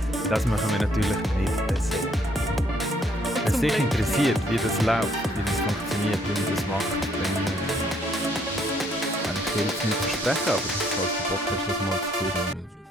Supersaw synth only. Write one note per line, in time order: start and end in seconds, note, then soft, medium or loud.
0.13 0.20 D4 medium
0.25 0.31 D4 medium
0.36 0.43 C#5 medium
0.36 0.43 E5 loud
0.46 0.54 A4 medium
0.58 0.65 C#5 medium
0.58 0.65 E5 medium
0.69 0.76 A4 medium
0.80 0.87 A4 medium
0.91 0.98 C#5 medium
0.91 0.98 E5 medium
1.02 1.09 A4 medium
1.13 1.20 A4 medium
1.25 1.32 A4 medium
1.25 1.32 C#5 medium
1.36 1.43 A4 medium
1.47 1.54 A4 medium
1.58 1.65 C#5 medium
1.58 1.65 E5 medium
1.69 1.76 A4 medium
1.91 1.98 A4 medium
2.02 2.09 A4 medium
2.13 2.20 D5 medium
2.13 2.20 F5 medium
2.24 2.31 A#4 medium
2.36 2.43 D5 medium
2.36 2.43 F5 medium
2.47 2.54 A#4 medium
2.58 2.65 A#4 medium
2.69 2.76 D5 medium
2.69 2.76 F5 medium
2.80 2.87 A#4 medium
2.91 2.98 A#4 medium
3.02 3.09 D5 medium
3.02 3.09 F5 medium
3.13 3.20 A#4 medium
3.24 3.31 A#4 medium
3.35 3.42 D5 medium
3.35 3.42 F5 medium
3.47 3.54 A#4 medium
3.69 3.76 A#4 medium
3.80 3.87 A#4 medium
3.91 3.98 D5 medium
3.91 3.98 F5 loud
4.02 4.09 G4 medium
4.13 4.20 D5 medium
4.13 4.20 F5 medium
4.24 4.31 G4 medium
4.35 4.42 G4 medium
4.46 4.54 D5 medium
4.46 4.54 F5 medium
4.58 4.65 G4 medium
4.69 4.76 G4 medium
4.80 4.87 F5 medium
4.80 4.87 A5 medium
4.91 4.98 G4 medium
5.02 5.09 G4 medium
5.13 5.20 G5 medium
5.13 5.20 A#5 medium
5.24 5.31 G4 medium
5.47 5.54 G4 medium
5.58 5.65 G4 medium
5.69 5.76 F4 medium
5.69 5.76 D5 medium
5.80 5.87 D4 medium
5.91 5.98 F4 medium
5.91 5.98 D5 medium
6.02 6.09 D4 medium
6.13 6.20 D4 medium
6.24 6.31 F4 medium
6.24 6.31 D5 medium
6.36 6.43 D4 medium
6.47 6.54 D4 medium
6.58 6.65 F4 medium
6.58 6.65 D5 medium
6.69 6.76 D4 medium
6.80 6.87 F4 medium
6.80 6.87 D5 medium
6.91 6.98 D4 medium
7.02 7.09 D4 medium
7.13 7.20 F4 medium
7.13 7.20 D5 medium
7.24 7.31 D4 medium
7.36 7.43 D4 medium
7.47 7.54 E4 medium
7.47 7.54 C#5 medium
7.58 7.65 C#4 medium
7.69 7.76 E4 medium
7.69 7.76 C#5 medium
7.80 7.87 C#4 medium
7.91 7.98 C#4 medium
8.02 8.09 E4 medium
8.02 8.09 C#5 medium
8.13 8.20 C#4 medium
8.25 8.32 C#4 medium
8.36 8.43 E4 medium
8.36 8.43 C#5 medium
8.47 8.54 C#4 medium
8.58 8.65 E4 medium
8.58 8.65 C#5 medium
8.69 8.76 C#4 medium
8.80 8.87 C#4 medium
8.91 8.98 E4 medium
8.91 8.98 C#5 medium
9.02 9.09 C#4 medium
9.13 9.20 C#4 medium
9.25 9.32 F4 medium
9.25 9.32 D5 loud
9.36 9.43 D4 medium
9.47 9.54 F4 medium
9.47 9.54 D5 medium
9.58 9.65 D4 medium
9.69 9.76 F4 medium
9.69 9.76 D5 loud
9.80 9.87 D4 medium
9.91 9.98 F4 medium
9.91 9.98 D5 medium
10.03 10.09 D4 medium
10.14 10.20 F4 medium
10.14 10.20 D5 loud
10.25 10.32 D4 medium
10.36 10.43 F4 medium
10.36 10.43 D5 medium
10.47 10.54 D4 medium
10.58 10.65 F4 medium
10.58 10.65 D5 loud
10.69 10.76 D4 medium
10.80 10.87 F4 medium
10.80 10.87 D5 loud
10.91 10.98 D4 medium
11.03 11.09 F4 medium
11.03 11.09 D5 loud
11.13 11.20 D4 medium
11.25 11.32 F4 medium
11.25 11.32 D5 loud
11.36 11.43 D4 medium
11.47 11.54 F4 medium
11.47 11.54 D5 loud
11.58 11.65 D4 medium
11.69 11.76 F4 medium
11.69 11.76 D5 loud
11.80 11.87 D4 medium
11.91 11.98 F4 medium
11.91 11.98 D5 loud
12.02 12.09 D4 medium
12.13 12.20 F4 medium
12.13 12.20 D5 loud
12.24 12.31 D4 medium
12.35 12.43 F4 medium
12.35 12.43 D5 loud
12.47 12.53 D4 medium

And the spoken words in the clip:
Das machen wir natürlich nicht so. Wenn es dich interessiert, wie das läuft, wie das funktioniert, wie man das macht, dann äh, kann ich dir jetzt nicht versprechen. Aber falls du Bock hast, das mal zu sehen, dann